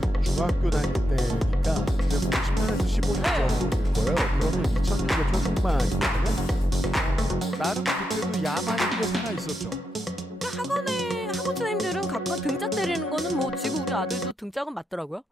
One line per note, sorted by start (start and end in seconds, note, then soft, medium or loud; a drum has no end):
0.00 9.25 F#3 medium
0.00 0.07 F#3 medium
0.00 9.25 C#4 medium
0.00 kick loud
0.00 closed hi-hat medium
0.15 0.23 F#1 medium
0.15 cross-stick medium
0.26 0.35 F#1 loud
0.26 0.30 F#3 medium
0.26 open hi-hat loud
0.38 0.46 F#1 medium
0.38 0.42 F#3 medium
0.38 closed hi-hat medium
0.49 0.53 C#4 medium
0.49 kick loud
0.49 cross-stick medium
0.49 closed hi-hat medium
0.61 0.69 F#1 medium
0.72 0.81 F#1 loud
0.72 0.76 A3 loud
0.72 open hi-hat medium
0.84 0.92 F#1 medium
0.84 0.90 F#3 medium
0.84 cross-stick medium
0.84 closed hi-hat medium
0.95 0.99 F#3 medium
0.95 kick loud
0.95 closed hi-hat medium
1.07 1.15 F#1 medium
1.18 1.27 F#1 loud
1.18 1.23 F#4 medium
1.18 cross-stick medium
1.18 open hi-hat loud
1.30 1.38 F#1 medium
1.30 1.34 A3 medium
1.30 closed hi-hat medium
1.41 1.48 F3 medium
1.41 kick loud
1.41 closed hi-hat medium
1.53 1.61 F#1 medium
1.53 cross-stick medium
1.64 1.73 F#1 medium
1.64 1.67 F#3 medium
1.64 open hi-hat loud
1.76 1.84 F#1 medium
1.76 1.80 G#3 medium
1.76 closed hi-hat medium
1.87 1.92 F#3 medium
1.87 kick loud
1.87 closed hi-hat medium
1.87 tambourine medium
1.99 2.07 F#1 medium
1.99 cross-stick medium
1.99 snare medium
2.10 2.19 F#1 medium
2.10 2.15 F#3 medium
2.10 open hi-hat loud
2.10 tambourine medium
2.22 2.31 F#1 loud
2.22 2.26 F#3 medium
2.22 closed hi-hat medium
2.22 closed hi-hat soft
2.33 2.38 C#4 medium
2.33 kick loud
2.33 cross-stick medium
2.33 snare loud
2.33 clap loud
2.33 closed hi-hat medium
2.33 tambourine medium
2.45 2.54 F#1 medium
2.45 closed hi-hat soft
2.57 2.65 F#1 loud
2.57 2.61 A3 loud
2.57 open hi-hat medium
2.68 2.77 F#1 medium
2.68 2.75 F#3 medium
2.68 cross-stick medium
2.68 closed hi-hat medium
2.80 2.84 F#3 medium
2.80 kick loud
2.80 closed hi-hat medium
2.80 tambourine medium
2.92 3.00 F#1 medium
2.92 closed hi-hat soft
3.03 3.11 F#1 loud
3.03 3.07 F#3 medium
3.03 cross-stick medium
3.03 open hi-hat loud
3.03 tambourine medium
3.15 3.23 F#1 medium
3.15 3.19 F#3 medium
3.15 snare soft
3.15 closed hi-hat medium
3.26 3.30 C#4 medium
3.26 kick loud
3.26 snare loud
3.26 clap loud
3.26 closed hi-hat medium
3.26 tambourine medium
3.38 3.46 F#1 medium
3.38 cross-stick medium
3.49 3.58 F#1 loud
3.49 3.53 A3 loud
3.49 open hi-hat medium
3.49 tambourine medium
3.61 3.69 F#1 medium
3.61 3.67 F#3 medium
3.61 closed hi-hat medium
3.72 3.76 F#3 medium
3.72 kick loud
3.72 cross-stick medium
3.72 closed hi-hat medium
3.72 tambourine medium
3.84 3.92 F#1 medium
3.84 snare soft
3.95 4.04 F#1 medium
3.95 3.99 F#3 medium
3.95 snare soft
3.95 open hi-hat loud
3.95 tambourine medium
4.07 4.15 F#1 loud
4.07 4.11 F#3 medium
4.07 cross-stick medium
4.07 closed hi-hat medium
4.18 4.22 C#4 medium
4.18 kick loud
4.18 snare loud
4.18 clap loud
4.18 closed hi-hat medium
4.18 tambourine medium
4.30 4.38 F#1 medium
4.41 4.50 F#1 loud
4.41 4.46 A3 loud
4.41 cross-stick medium
4.41 open hi-hat medium
4.41 tambourine medium
4.53 4.61 F#1 medium
4.53 4.59 F#3 medium
4.53 closed hi-hat medium
4.64 4.69 F#3 medium
4.64 kick loud
4.64 closed hi-hat medium
4.64 tambourine medium
4.76 4.84 F#1 medium
4.76 cross-stick medium
4.87 4.96 F#1 loud
4.87 4.92 F#3 medium
4.87 open hi-hat loud
4.87 tambourine medium
4.99 5.07 F#1 medium
4.99 5.03 F#3 medium
4.99 closed hi-hat medium
5.10 5.15 C#4 medium
5.10 kick loud
5.10 cross-stick medium
5.10 snare loud
5.10 clap loud
5.10 closed hi-hat medium
5.10 tambourine medium
5.22 5.31 F#1 medium
5.34 5.42 F#1 medium
5.34 5.38 A3 loud
5.34 open hi-hat medium
5.34 tambourine medium
5.45 5.54 F#1 medium
5.45 5.52 F#3 medium
5.45 cross-stick medium
5.45 closed hi-hat medium
5.56 5.61 F#3 medium
5.56 kick loud
5.56 closed hi-hat medium
5.56 tambourine medium
5.68 5.77 F#1 medium
5.68 snare medium
5.80 5.88 F#1 medium
5.80 5.84 F#3 medium
5.80 cross-stick medium
5.80 open hi-hat loud
5.80 tambourine medium
5.92 6.00 F#1 loud
5.92 5.96 F#3 medium
5.92 closed hi-hat medium
5.92 closed hi-hat soft
6.03 6.07 C#4 medium
6.03 kick loud
6.03 snare loud
6.03 clap loud
6.03 closed hi-hat medium
6.03 tambourine medium
6.14 6.23 F#1 medium
6.14 cross-stick medium
6.14 closed hi-hat soft
6.26 6.35 F#1 loud
6.26 6.30 A3 loud
6.26 open hi-hat medium
6.38 6.46 F#1 medium
6.38 6.44 F#3 medium
6.38 closed hi-hat medium
6.49 6.53 F#3 medium
6.49 kick loud
6.49 cross-stick medium
6.49 closed hi-hat medium
6.49 tambourine medium
6.61 6.69 F#1 medium
6.61 closed hi-hat soft
6.72 6.81 F#1 loud
6.72 6.76 F#3 medium
6.72 open hi-hat loud
6.72 tambourine medium
6.84 6.92 F#1 medium
6.84 6.88 F#3 medium
6.84 cross-stick medium
6.84 snare soft
6.84 closed hi-hat medium
6.95 6.99 C#4 medium
6.95 kick loud
6.95 snare loud
6.95 clap loud
6.95 closed hi-hat medium
6.95 tambourine medium
7.07 7.15 F#1 medium
7.18 7.27 F#1 medium
7.18 7.23 A3 loud
7.18 cross-stick medium
7.18 open hi-hat medium
7.18 tambourine medium
7.30 7.38 F#1 medium
7.30 7.36 F#3 medium
7.30 closed hi-hat medium
7.41 7.46 F#3 medium
7.41 closed hi-hat medium
7.41 tambourine medium
7.53 cross-stick medium
7.53 snare soft
7.64 7.69 F#3 medium
7.64 snare soft
7.64 open hi-hat loud
7.64 tambourine medium
7.76 7.80 F#3 medium
7.76 closed hi-hat medium
7.87 7.92 C#4 medium
7.87 cross-stick medium
7.87 snare loud
7.87 clap loud
7.87 closed hi-hat medium
7.87 tambourine medium
8.11 8.15 A3 loud
8.11 snare loud
8.11 open hi-hat medium
8.11 tambourine medium
8.22 8.29 F#3 medium
8.22 cross-stick medium
8.22 closed hi-hat medium
8.34 8.38 F#3 medium
8.34 closed hi-hat medium
8.34 tambourine medium
8.45 snare loud
8.45 tambourine medium
8.57 8.61 F#3 medium
8.57 cross-stick medium
8.57 open hi-hat loud
8.68 8.73 A3 medium
8.68 clap soft
8.68 closed hi-hat medium
8.68 tambourine medium
8.80 8.82 F#3 medium
8.80 snare loud
8.80 clap loud
8.80 closed hi-hat medium
8.80 tambourine medium
8.92 snare medium
9.03 9.05 F#3 medium
9.03 open hi-hat medium
9.03 tambourine medium
9.14 9.17 F#3 medium
9.14 snare loud
9.14 closed hi-hat medium
9.26 9.30 F#3 medium
9.26 14.31 F#3 medium
9.26 14.31 C#4 medium
9.26 14.31 F#4 medium
9.26 closed hi-hat medium
9.37 cross-stick medium
9.37 snare medium
9.45 14.31 C#5 medium
9.49 9.53 F#3 medium
9.49 open hi-hat loud
9.61 9.65 F#3 medium
9.61 closed hi-hat medium
9.61 closed hi-hat soft
9.72 9.76 C#4 medium
9.72 cross-stick medium
9.72 closed hi-hat medium
9.84 closed hi-hat soft
9.95 9.99 A3 medium
9.95 open hi-hat medium
10.07 10.13 F#3 medium
10.07 cross-stick medium
10.07 closed hi-hat medium
10.18 10.23 F#3 medium
10.18 closed hi-hat medium
10.31 closed hi-hat soft
10.35 14.31 F#5 medium
10.41 10.46 F#3 medium
10.41 cross-stick medium
10.41 open hi-hat loud
10.53 10.57 F#3 medium
10.53 snare soft
10.53 closed hi-hat medium
10.64 10.69 C#4 medium
10.64 closed hi-hat medium
10.64 tambourine medium
10.76 cross-stick medium
10.87 10.92 A3 loud
10.87 open hi-hat medium
10.99 11.05 F#3 medium
10.99 closed hi-hat medium
11.11 11.15 F#3 medium
11.11 cross-stick medium
11.11 closed hi-hat medium
11.22 snare soft
11.33 11.38 F#3 medium
11.33 snare soft
11.33 open hi-hat loud
11.33 tambourine medium
11.45 11.50 F#3 medium
11.45 cross-stick medium
11.45 closed hi-hat medium
11.57 11.61 C#4 medium
11.57 closed hi-hat medium
11.57 tambourine medium
11.80 11.84 A3 loud
11.80 cross-stick medium
11.80 open hi-hat medium
11.92 11.98 F#3 medium
11.92 closed hi-hat medium
12.03 12.07 F#3 medium
12.03 closed hi-hat medium
12.03 tambourine medium
12.15 cross-stick medium
12.26 12.30 F#3 medium
12.26 open hi-hat loud
12.38 12.42 F#3 medium
12.38 closed hi-hat medium
12.49 12.53 C#4 medium
12.49 cross-stick medium
12.49 closed hi-hat medium
12.72 12.76 A3 loud
12.72 open hi-hat medium
12.84 12.90 F#3 medium
12.84 cross-stick medium
12.84 closed hi-hat medium
12.95 12.99 F#3 medium
12.95 closed hi-hat medium
12.95 tambourine medium
13.07 snare medium
13.18 13.23 F#3 medium
13.18 cross-stick medium
13.18 open hi-hat loud
13.30 13.34 F#3 medium
13.30 closed hi-hat medium
13.30 closed hi-hat soft
13.41 13.46 C#4 medium
13.41 closed hi-hat medium
13.41 tambourine medium
13.53 cross-stick medium
13.53 closed hi-hat soft
13.64 13.69 A3 loud
13.64 open hi-hat medium
13.76 13.82 F#3 medium
13.76 closed hi-hat medium
13.87 13.92 F#3 medium
13.87 cross-stick medium
13.87 closed hi-hat medium
13.87 tambourine medium
13.99 closed hi-hat soft
14.10 14.15 F#3 medium
14.10 open hi-hat loud
14.10 tambourine medium
14.22 14.26 F#3 medium
14.22 cross-stick medium
14.22 snare soft
14.22 closed hi-hat medium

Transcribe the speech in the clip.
중학교 다닐 때니까 이제 뭐 10년에서 15년 네. 전일 거예요. 그러면 2000년대 초중반이거든요. 어, 나름 그때도 야만이 꽤 살아 있었죠. 근데 학원에 학원 선생님들은 가끔 등짝 때리는 거는 뭐 지금 우리 아들도 등짝은 맞더라고요.